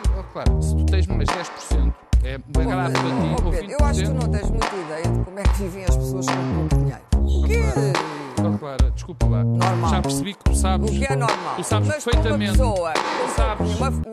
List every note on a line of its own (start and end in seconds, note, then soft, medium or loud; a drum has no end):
0.04 kick medium
0.04 closed hi-hat medium
0.46 1.03 D#2 loud
0.46 kick loud
0.46 closed hi-hat medium
0.88 closed hi-hat medium
1.10 1.26 D#1 loud
1.29 clap loud
1.29 closed hi-hat medium
1.71 1.89 A#1 medium
1.71 closed hi-hat medium
2.13 kick loud
2.13 closed hi-hat medium
2.54 3.20 C3 medium
2.54 kick medium
2.54 closed hi-hat medium
2.96 clap loud
2.96 closed hi-hat medium
3.18 3.34 D#2 loud
3.38 3.56 D#1 medium
3.38 closed hi-hat medium
3.79 4.37 D#2 loud
3.79 kick loud
3.79 closed hi-hat medium
4.21 closed hi-hat medium
4.43 4.59 D#1 loud
4.63 clap loud
4.63 closed hi-hat medium
5.04 5.22 A#1 loud
5.04 closed hi-hat medium
5.45 kick loud
5.45 clap medium
5.45 closed hi-hat medium
5.87 6.52 C3 medium
5.87 kick medium
5.87 closed hi-hat medium
6.29 clap loud
6.29 closed hi-hat medium
6.51 6.67 D#2 loud
6.71 6.89 C#3 medium
6.71 kick medium
6.71 closed hi-hat medium
7.12 7.70 C#2 loud
7.12 kick loud
7.12 closed hi-hat medium
7.54 closed hi-hat medium
7.76 7.92 C#3 loud
7.96 clap loud
7.96 closed hi-hat medium
8.37 8.56 G#2 loud
8.37 closed hi-hat medium
8.79 kick loud
8.79 closed hi-hat medium
9.21 9.87 A#2 medium
9.21 kick medium
9.21 closed hi-hat medium
9.63 clap loud
9.63 closed hi-hat medium
9.85 10.01 C#2 loud
10.04 10.22 C#3 medium
10.04 closed hi-hat medium
10.46 11.04 C#2 loud
10.46 kick loud
10.46 closed hi-hat medium
10.88 closed hi-hat medium
11.10 11.26 C#3 loud
11.29 clap loud
11.29 closed hi-hat medium
11.71 11.89 G#2 loud
11.71 closed hi-hat medium
12.13 12.70 G#2 medium
12.13 kick loud
12.13 clap medium
12.13 closed hi-hat medium
12.54 kick loud
12.54 closed hi-hat medium
12.76 closed hi-hat soft
12.96 clap loud
12.96 closed hi-hat medium
13.38 kick medium
13.38 closed hi-hat medium
13.60 13.76 F2 medium
13.79 14.04 D#2 loud
13.79 closed hi-hat medium
13.79 crash medium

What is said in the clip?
ó, claro, se tu tens mais 10%, é Oh, grave para ti, oh, ou 20%. Pedro, eu acho que tu não tens muita ideia de como é que vivem as pessoas com pouco dinheiro. O que é, Oh, Clara, desculpa lá. Normal. Já percebi que tu sabes. o que é normal? Tu sabes Mas para uma perfeitamente. pessoa com Tu pouco sabes, dinheiro, uma,